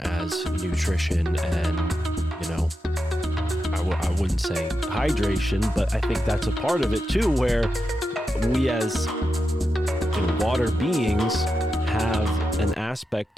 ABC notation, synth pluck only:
X:1
M:4/4
L:1/16
Q:"Swing 16ths" 1/4=113
K:Ebm
V:1 name="Synth pluck"
E E G E4 z2 G d G E E G E- | E3 z2 G d G E E G E4 z | z F d F E E F E4 z2 F d F | E E F E4 z2 F B B F e d A |
E E G E4 z2 G d G E E G E- | E3 z2 G d G E E G E4 z |]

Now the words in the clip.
as nutrition and, you know, I w- I wouldn't say hydration, but I think that's a part of it too, where we as you know water beings have an aspect